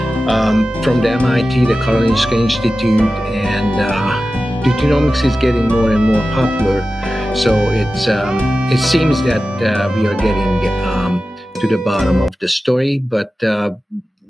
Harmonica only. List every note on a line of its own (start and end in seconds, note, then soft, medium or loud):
0.00 0.26 C5 medium
0.30 1.05 C5 loud
1.03 1.65 G4 medium
1.65 2.07 E5 loud
2.10 2.57 D5 loud
2.55 2.99 C5 medium
3.00 3.42 D5 medium
3.45 3.86 B4 medium
3.91 4.46 B4 loud
4.63 5.10 C5 loud
5.09 5.25 D5 loud
5.24 5.69 E5 loud
5.70 5.99 D5 loud
5.98 6.43 E5 loud
6.43 6.62 E5 loud
6.61 7.33 G5 loud
7.33 8.19 G5 loud
8.23 8.85 G4 loud
8.84 9.14 E5 loud
9.12 9.60 D5 medium
9.59 9.74 C5 medium
9.74 9.91 D5 medium
9.90 10.03 C5 medium
10.04 10.15 C5 medium
10.13 10.22 A4 medium
10.20 11.55 B4 loud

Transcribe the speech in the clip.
um, from the MIT, the Karolinska Institute, and deuteriomics is getting more and more popular. So it's um, it seems that uh, we are getting um, to the bottom of the story, but uh,